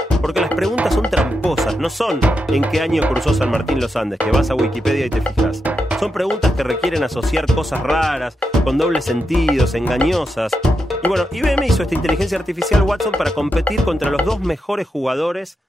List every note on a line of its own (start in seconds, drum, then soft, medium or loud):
0.10 bombo rim soft
0.10 bombo low loud
0.10 djembe slap medium
0.10 high conga medium
0.10 djembe bass medium
0.10 low conga medium
0.10 shekere medium
0.25 bombo rim soft
0.25 djembe tone medium
0.25 shekere soft
0.36 cowbell medium
0.36 djembe slap loud
0.36 high conga soft
0.51 bombo rim medium
0.51 djembe slap medium
0.51 djembe tone medium
0.63 cowbell soft
0.63 shekere medium
0.78 djembe slap loud
0.78 djembe slap soft
0.78 high conga medium
0.91 djembe slap medium
0.91 djembe tone medium
0.91 djembe bass medium
1.04 bombo rim medium
1.04 shekere soft
1.17 bombo low loud
1.17 cowbell soft
1.17 djembe slap loud
1.17 low conga medium
1.17 shekere medium
1.31 djembe tone medium
1.43 djembe slap medium
1.43 high conga medium
1.57 bombo rim medium
1.57 cowbell medium
1.57 djembe slap loud
1.57 djembe bass medium
1.57 shekere soft
1.69 djembe slap soft
1.69 djembe tone medium
1.69 shekere medium
1.84 djembe slap medium
2.10 bombo rim medium
2.10 cowbell medium
2.10 shekere soft
2.22 bombo rim soft
2.22 bombo low medium
2.22 djembe slap loud
2.22 djembe slap medium
2.22 high conga medium
2.22 low conga medium
2.22 djembe bass medium
2.22 shekere medium
2.36 bombo rim soft
2.36 djembe slap medium
2.36 shekere soft
2.49 cowbell medium
2.49 high conga soft
2.49 djembe bass medium
2.63 bombo rim medium
2.63 djembe slap medium
2.74 cowbell soft
2.74 shekere medium
2.89 djembe slap soft
2.89 high conga medium
2.89 djembe tone medium
3.02 djembe slap medium
3.02 djembe slap loud
3.02 djembe bass medium
3.15 bombo rim medium
3.15 djembe slap medium
3.15 shekere soft
3.28 bombo low medium
3.28 cowbell medium
3.28 low conga medium
3.28 djembe bass medium
3.28 shekere medium
3.42 djembe slap medium
3.42 djembe tone medium
3.54 djembe slap medium
3.54 high conga medium
3.68 bombo rim medium
3.68 cowbell medium
3.68 djembe tone medium
3.68 djembe bass medium
3.68 shekere soft
3.81 djembe slap soft
3.81 shekere medium
3.96 djembe slap medium
4.20 bombo rim medium
4.20 cowbell medium
4.20 djembe slap medium
4.20 shekere soft
4.23 djembe slap soft
4.32 bombo low loud
4.32 djembe slap medium
4.32 djembe tone loud
4.32 high conga medium
4.32 low conga medium
4.32 djembe bass medium
4.32 shekere medium
4.48 djembe slap soft
4.48 djembe tone medium
4.59 bombo rim soft
4.59 cowbell medium
4.59 djembe slap soft
4.59 djembe tone loud
4.59 high conga soft
4.74 djembe slap medium
4.74 shekere soft
4.85 bombo rim soft
4.85 cowbell soft
4.85 djembe tone loud
4.85 high conga soft
4.85 shekere medium
5.00 high conga medium
5.12 djembe slap medium
5.12 djembe tone medium
5.12 djembe bass medium
5.12 shekere soft
5.26 bombo rim medium
5.26 djembe slap soft
5.26 high conga soft
5.26 shekere soft
5.37 bombo low loud
5.37 cowbell soft
5.37 djembe tone loud
5.37 high conga soft
5.37 low conga medium
5.37 shekere medium
5.53 shekere soft
5.65 bombo rim soft
5.65 djembe slap medium
5.65 djembe slap loud
5.65 high conga medium
5.78 bombo rim medium
5.78 cowbell soft
5.78 djembe slap soft
5.78 djembe bass medium
5.91 djembe slap medium
5.91 high conga soft
5.91 shekere medium
6.05 bombo rim soft
6.05 djembe slap medium
6.17 bombo rim soft
6.17 high conga soft
6.30 bombo rim medium
6.30 cowbell soft
6.30 high conga soft
6.30 shekere soft
6.43 bombo rim soft
6.43 bombo low loud
6.43 djembe slap medium
6.43 high conga medium
6.43 djembe bass medium
6.43 low conga medium
6.43 shekere medium
6.57 bombo rim soft
6.57 djembe tone medium
6.57 shekere soft
6.70 cowbell medium
6.70 high conga soft
6.84 bombo rim medium
6.84 djembe slap medium
6.95 cowbell medium
6.95 shekere medium
7.11 djembe slap soft
7.11 high conga medium
7.23 djembe slap medium
7.23 djembe bass medium
7.36 bombo rim medium
7.36 shekere soft
7.48 bombo low loud
7.48 cowbell medium
7.48 low conga medium
7.48 shekere medium
7.64 djembe tone medium
7.75 djembe slap medium
7.75 high conga medium
7.90 bombo rim medium
7.90 cowbell medium
7.90 djembe bass medium
7.90 shekere soft
8.02 djembe slap soft
8.02 shekere medium
8.17 djembe slap medium
8.42 bombo rim medium
8.42 cowbell medium
8.42 djembe slap soft
8.42 shekere soft
8.54 bombo rim soft
8.54 bombo low loud
8.54 djembe slap medium
8.54 high conga medium
8.54 low conga medium
8.54 djembe bass medium
8.54 shekere medium
8.68 bombo rim soft
8.68 djembe tone medium
8.68 shekere soft
8.80 cowbell medium
8.80 high conga soft
8.95 bombo rim medium
8.95 djembe slap medium
9.06 cowbell medium
9.06 shekere medium
9.21 djembe slap soft
9.21 high conga medium
9.34 djembe slap medium
9.34 djembe bass medium
9.48 bombo rim medium
9.48 shekere soft
9.59 bombo low loud
9.59 cowbell medium
9.59 low conga medium
9.59 shekere medium
9.75 djembe tone medium
9.85 djembe slap medium
9.85 high conga medium
10.00 bombo rim medium
10.00 cowbell medium
10.00 djembe bass medium
10.00 shekere soft
10.12 djembe slap soft
10.12 shekere medium
10.27 djembe slap medium
10.52 bombo rim medium
10.52 cowbell medium
10.52 djembe slap soft
10.52 shekere soft
10.64 bombo rim soft
10.64 bombo low loud
10.64 djembe slap medium
10.64 high conga medium
10.64 low conga medium
10.64 djembe bass medium
10.64 shekere medium
10.78 bombo rim soft
10.78 djembe tone medium
10.78 shekere soft
10.90 cowbell medium
10.90 high conga soft
11.05 bombo rim medium
11.05 djembe slap medium
11.16 cowbell medium
11.16 shekere medium
11.31 djembe slap soft
11.31 high conga medium
11.43 djembe slap medium
11.43 djembe bass medium
11.57 bombo rim medium
11.57 shekere soft
11.68 bombo low loud
11.68 cowbell medium
11.68 low conga medium
11.68 shekere medium
11.83 djembe tone medium
11.95 djembe slap medium
11.95 high conga medium
12.09 bombo rim medium
12.09 cowbell medium
12.09 djembe bass medium
12.09 shekere soft
12.21 djembe slap soft
12.21 shekere medium
12.36 djembe slap medium
12.61 bombo rim medium
12.61 cowbell medium
12.61 djembe slap soft
12.61 shekere soft
12.73 bombo low loud
12.73 djembe slap medium
12.73 high conga medium
12.73 djembe bass medium
12.73 low conga medium
12.73 shekere medium
12.88 djembe slap soft
12.88 djembe tone medium
12.88 shekere soft
13.00 bombo rim soft
13.00 cowbell medium
13.00 djembe slap soft
13.00 high conga soft
13.14 bombo rim medium
13.14 djembe slap medium
13.14 shekere soft
13.25 bombo rim soft
13.25 cowbell medium
13.25 djembe slap soft
13.25 shekere medium
13.40 bombo rim soft
13.40 high conga medium
13.52 bombo rim soft
13.52 djembe slap medium
13.52 high conga soft
13.52 djembe bass medium
13.67 bombo rim medium
13.78 bombo low loud
13.78 cowbell soft
13.78 djembe slap soft
13.78 high conga soft
13.78 low conga medium
13.78 shekere medium
13.92 djembe tone medium
14.04 djembe slap medium
14.04 high conga medium
14.18 bombo rim medium
14.18 cowbell soft
14.18 high conga soft
14.18 djembe bass medium
14.30 bombo rim soft
14.30 high conga soft
14.30 djembe bass soft
14.30 shekere medium
14.44 djembe bass medium
14.44 shekere soft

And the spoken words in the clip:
porque las preguntas son tramposas, no son en qué año cruzó San Martín los Andes, que vas a Wikipedia y te fijas. Son preguntas que requieren asociar cosas raras, con dobles sentidos, engañosas. Y bueno, IBM hizo esta inteligencia artificial Watson para competir contra los dos mejores jugadores